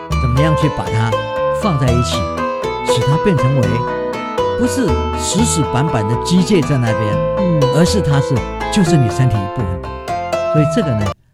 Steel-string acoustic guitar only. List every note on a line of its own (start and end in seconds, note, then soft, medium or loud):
0.11 0.60 D3 medium
0.35 0.59 D4 soft
0.35 0.60 F4 soft
0.35 0.60 A4 medium
0.60 1.01 D4 medium
0.60 1.01 F4 medium
0.60 1.02 A4 medium
0.85 1.35 A3 medium
1.10 1.51 D4 soft
1.10 1.52 F4 soft
1.10 1.52 A4 medium
1.36 1.85 D3 medium
1.61 1.82 D4 soft
1.61 1.82 F4 soft
1.61 1.82 A4 medium
1.87 2.36 E3 medium
2.12 2.36 B3 medium
2.12 2.36 E4 soft
2.12 2.36 G#4 medium
2.37 2.77 B3 medium
2.37 2.78 E4 soft
2.37 2.78 G#4 medium
2.62 3.11 B2 medium
2.87 3.28 B3 soft
2.87 3.28 E4 soft
2.87 3.28 G#4 medium
3.12 3.61 E3 medium
3.37 3.58 B3 medium
3.37 3.58 E4 soft
3.37 3.58 G#4 soft
3.63 4.12 B2 medium
3.88 4.12 A3 medium
3.88 4.13 B3 soft
3.88 4.13 D#4 soft
4.13 4.53 A3 medium
4.13 4.54 B3 medium
4.13 4.54 D#4 medium
4.38 4.87 F#3 medium
4.63 5.03 A3 soft
4.63 5.03 B3 soft
4.63 5.04 D#4 medium
4.88 5.36 B2 medium
5.13 5.33 A3 medium
5.13 5.33 B3 soft
5.13 5.34 D#4 medium
5.38 5.86 E3 medium
5.64 5.87 B3 medium
5.64 5.88 E4 soft
5.64 5.88 B4 soft
5.89 6.28 B3 medium
5.89 6.28 E4 medium
5.89 6.28 B4 medium
6.13 6.61 B2 medium
6.39 6.78 B3 soft
6.39 6.78 E4 soft
6.39 6.78 G#4 medium
6.63 7.11 E3 medium
6.88 7.07 B3 soft
6.88 7.07 E4 soft
6.88 7.08 G#4 medium
7.13 7.61 A3 medium
7.37 7.61 E4 soft
7.37 7.61 A4 soft
7.37 7.77 C5 soft
7.62 8.02 C4 medium
7.62 8.01 E4 medium
7.62 8.02 A4 soft
7.87 8.35 E3 medium
8.11 8.51 E4 soft
8.11 8.51 A4 soft
8.11 8.51 C5 medium
8.36 8.84 A3 medium
8.60 8.80 E4 medium
8.60 8.80 A4 medium
8.60 8.81 C5 medium
8.86 9.33 F3 medium
9.10 9.34 F4 soft
9.10 9.34 A4 soft
9.10 9.34 C5 medium
9.35 9.74 F4 medium
9.35 9.74 A4 medium
9.35 9.75 C5 medium
9.59 10.07 C3 medium
9.83 10.23 F4 medium
9.83 10.23 A4 soft
9.83 10.24 C5 medium
10.09 10.56 F3 medium
10.32 10.52 F4 medium
10.32 10.53 A4 soft
10.32 10.53 C5 medium
10.58 11.05 D3 medium
10.81 11.06 D4 medium
10.81 11.06 F4 soft
10.81 11.06 A4 medium
11.07 11.12 D4 medium
11.07 11.12 F4 soft
11.07 11.12 A4 medium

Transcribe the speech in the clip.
怎么样去把它放在一起，使它变成为不是死死板板的机械在那边，嗯，而是它是就是你身体一部分的。所以这个呢，